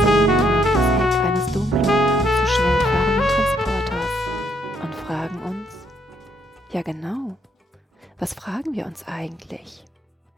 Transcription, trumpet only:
0, 0, Header, 1, 2, 480
1, 0, Start_track
1, 0, Tempo, 363636
1, 985, Time_signature, 4, 2, 24, 8
1, 12903, End_track
2, 0, Start_track
2, 0, Title_t, "Trumpet"
2, 0, Program_c, 0, 56
2, 72, Note_on_c, 0, 68, 90
2, 345, Note_off_c, 0, 68, 0
2, 366, Note_on_c, 0, 66, 78
2, 554, Note_on_c, 0, 68, 85
2, 574, Note_off_c, 0, 66, 0
2, 841, Note_off_c, 0, 68, 0
2, 848, Note_on_c, 0, 69, 80
2, 999, Note_on_c, 0, 66, 75
2, 1019, Note_off_c, 0, 69, 0
2, 1299, Note_off_c, 0, 66, 0
2, 1307, Note_on_c, 0, 66, 72
2, 1903, Note_off_c, 0, 66, 0
2, 2476, Note_on_c, 0, 68, 88
2, 2899, Note_off_c, 0, 68, 0
2, 2956, Note_on_c, 0, 69, 91
2, 3277, Note_on_c, 0, 71, 97
2, 3297, Note_off_c, 0, 69, 0
2, 3757, Note_on_c, 0, 69, 91
2, 3777, Note_off_c, 0, 71, 0
2, 4213, Note_on_c, 0, 73, 100
2, 4233, Note_off_c, 0, 69, 0
2, 4677, Note_off_c, 0, 73, 0
2, 4716, Note_on_c, 0, 69, 86
2, 4829, Note_off_c, 0, 69, 0
2, 4837, Note_on_c, 0, 69, 92
2, 5126, Note_off_c, 0, 69, 0
2, 5159, Note_on_c, 0, 71, 106
2, 6280, Note_on_c, 0, 63, 87
2, 6300, Note_off_c, 0, 71, 0
2, 6754, Note_on_c, 0, 66, 85
2, 6774, Note_off_c, 0, 63, 0
2, 7096, Note_on_c, 0, 69, 86
2, 7116, Note_off_c, 0, 66, 0
2, 7242, Note_off_c, 0, 69, 0
2, 7261, Note_on_c, 0, 69, 86
2, 7724, Note_on_c, 0, 71, 91
2, 7744, Note_off_c, 0, 69, 0
2, 10114, Note_off_c, 0, 71, 0
2, 12903, End_track
0, 0, End_of_file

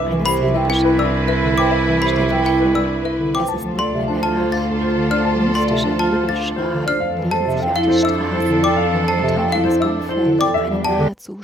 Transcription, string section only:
0, 0, Header, 1, 2, 480
1, 0, Start_track
1, 0, Key_signature, 0, "major"
1, 0, Tempo, 588235
1, 1408, Time_signature, 3, 2, 24, 8
1, 9051, End_track
2, 0, Start_track
2, 0, Title_t, "String section"
2, 0, Program_c, 0, 48
2, 0, Note_on_c, 0, 64, 73
2, 0, Note_on_c, 0, 71, 75
2, 2699, Note_off_c, 0, 64, 0
2, 2700, Note_off_c, 0, 71, 0
2, 2845, Note_on_c, 0, 65, 61
2, 2845, Note_on_c, 0, 69, 65
2, 5574, Note_off_c, 0, 65, 0
2, 5574, Note_off_c, 0, 69, 0
2, 5732, Note_on_c, 0, 69, 66
2, 5735, Note_on_c, 0, 62, 67
2, 8458, Note_off_c, 0, 69, 0
2, 8459, Note_off_c, 0, 62, 0
2, 8613, Note_on_c, 0, 62, 77
2, 8615, Note_on_c, 0, 67, 78
2, 9051, Note_off_c, 0, 62, 0
2, 9051, Note_off_c, 0, 67, 0
2, 9051, End_track
0, 0, End_of_file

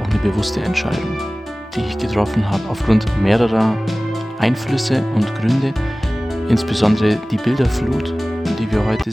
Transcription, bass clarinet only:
0, 0, Header, 1, 2, 480
1, 0, Start_track
1, 0, Key_signature, 1, "minor"
1, 0, Tempo, 538600
1, 99, Time_signature, 11, 3, 24, 8
1, 8042, End_track
2, 0, Start_track
2, 0, Title_t, "Bass clarinet"
2, 0, Program_c, 0, 71
2, 104, Note_on_c, 0, 38, 87
2, 1346, Note_off_c, 0, 38, 0
2, 1538, Note_on_c, 0, 38, 97
2, 2159, Note_off_c, 0, 38, 0
2, 2495, Note_on_c, 0, 45, 87
2, 2704, Note_off_c, 0, 45, 0
2, 2739, Note_on_c, 0, 45, 88
2, 2946, Note_off_c, 0, 45, 0
2, 2977, Note_on_c, 0, 45, 91
2, 3807, Note_off_c, 0, 45, 0
2, 3937, Note_on_c, 0, 45, 82
2, 4974, Note_off_c, 0, 45, 0
2, 5135, Note_on_c, 0, 45, 90
2, 5240, Note_off_c, 0, 45, 0
2, 5377, Note_on_c, 0, 40, 96
2, 6412, Note_off_c, 0, 40, 0
2, 6819, Note_on_c, 0, 40, 105
2, 7648, Note_off_c, 0, 40, 0
2, 7774, Note_on_c, 0, 47, 84
2, 7983, Note_off_c, 0, 47, 0
2, 8042, End_track
0, 0, End_of_file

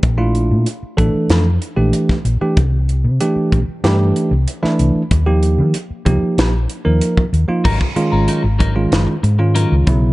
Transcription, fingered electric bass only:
0, 0, Header, 1, 3, 480
1, 0, Start_track
1, 0, Tempo, 634249
1, 27, Time_signature, 4, 2, 24, 8
1, 7663, End_track
2, 0, Start_track
2, 0, Title_t, "Fingered electric bass"
2, 0, Program_c, 0, 33
2, 23, Note_on_c, 0, 34, 80
2, 386, Note_on_c, 0, 46, 60
2, 397, Note_off_c, 0, 34, 0
2, 489, Note_off_c, 0, 46, 0
2, 743, Note_on_c, 0, 33, 64
2, 848, Note_off_c, 0, 33, 0
2, 980, Note_on_c, 0, 41, 80
2, 1189, Note_off_c, 0, 41, 0
2, 1339, Note_on_c, 0, 34, 75
2, 1445, Note_off_c, 0, 34, 0
2, 1701, Note_on_c, 0, 34, 78
2, 1806, Note_off_c, 0, 34, 0
2, 1946, Note_on_c, 0, 36, 92
2, 2303, Note_on_c, 0, 48, 74
2, 2314, Note_off_c, 0, 36, 0
2, 2407, Note_off_c, 0, 48, 0
2, 2667, Note_on_c, 0, 35, 66
2, 2769, Note_off_c, 0, 35, 0
2, 2904, Note_on_c, 0, 43, 82
2, 3111, Note_off_c, 0, 43, 0
2, 3262, Note_on_c, 0, 36, 73
2, 3366, Note_off_c, 0, 36, 0
2, 3629, Note_on_c, 0, 36, 70
2, 3731, Note_off_c, 0, 36, 0
2, 3866, Note_on_c, 0, 39, 80
2, 4224, Note_on_c, 0, 51, 64
2, 4235, Note_off_c, 0, 39, 0
2, 4328, Note_off_c, 0, 51, 0
2, 4587, Note_on_c, 0, 37, 66
2, 4690, Note_off_c, 0, 37, 0
2, 4828, Note_on_c, 0, 34, 82
2, 5033, Note_off_c, 0, 34, 0
2, 5193, Note_on_c, 0, 39, 73
2, 5293, Note_off_c, 0, 39, 0
2, 5545, Note_on_c, 0, 39, 72
2, 5649, Note_off_c, 0, 39, 0
2, 5791, Note_on_c, 0, 32, 97
2, 5892, Note_off_c, 0, 32, 0
2, 6149, Note_on_c, 0, 32, 70
2, 6251, Note_off_c, 0, 32, 0
2, 6387, Note_on_c, 0, 32, 82
2, 6696, Note_off_c, 0, 32, 0
2, 6747, Note_on_c, 0, 30, 78
2, 6850, Note_off_c, 0, 30, 0
2, 6988, Note_on_c, 0, 44, 82
2, 7297, Note_off_c, 0, 44, 0
2, 7355, Note_on_c, 0, 37, 80
2, 7456, Note_off_c, 0, 37, 0
2, 7471, Note_on_c, 0, 35, 83
2, 7663, Note_off_c, 0, 35, 0
2, 7663, End_track
3, 0, Start_track
3, 0, Title_t, "Muted fingered electric bass strokes"
3, 625, Note_on_c, 9, 29, 37
3, 701, Note_off_c, 9, 29, 0
3, 863, Note_on_c, 9, 29, 33
3, 939, Note_off_c, 9, 29, 0
3, 1583, Note_on_c, 9, 29, 33
3, 1659, Note_off_c, 9, 29, 0
3, 2542, Note_on_c, 9, 29, 34
3, 2618, Note_off_c, 9, 29, 0
3, 2787, Note_on_c, 9, 29, 33
3, 2863, Note_off_c, 9, 29, 0
3, 3509, Note_on_c, 9, 29, 34
3, 3585, Note_off_c, 9, 29, 0
3, 3746, Note_on_c, 9, 29, 35
3, 3822, Note_off_c, 9, 29, 0
3, 4468, Note_on_c, 9, 29, 35
3, 4544, Note_off_c, 9, 29, 0
3, 4708, Note_on_c, 9, 29, 34
3, 4784, Note_off_c, 9, 29, 0
3, 5428, Note_on_c, 9, 29, 33
3, 5504, Note_off_c, 9, 29, 0
3, 5667, Note_on_c, 9, 29, 33
3, 5742, Note_off_c, 9, 29, 0
3, 6024, Note_on_c, 9, 29, 33
3, 6100, Note_off_c, 9, 29, 0
3, 7663, End_track
0, 0, End_of_file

